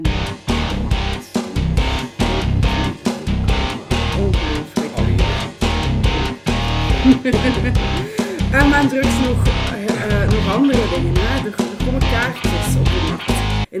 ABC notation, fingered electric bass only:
X:1
M:4/4
L:1/8
Q:1/4=141
K:F
V:1 name="Fingered electric bass" clef=bass
C,,, z _E,,, C,,, C,,, z2 C,,, | C,,, z _E,,, C,,, C,,, z2 C,,, | C,,, z _E,,, C,,, C,,, z2 C,,, | C,,, z _E,,, C,,, C,,, z E,,,2 |
C,,, z _E,,, C,,, C,,, z2 C,,, | C,,, z _E,,, C,,, C,,, z2 C,,, | F,,, z _A,,, F,,, F,,, z2 F,,, | F,,, z _A,,, F,,, F,,, z A,,,2 |]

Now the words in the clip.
know are hard. Hoe schoon die twee zijn voor elkaar gemaakt. Ongelooflijk. hè? Alleen is het een beetje voortdrukt. En men drukt nog, eh, eh, nog andere dingen. Hè? Er, er komen kaartjes op de markt. In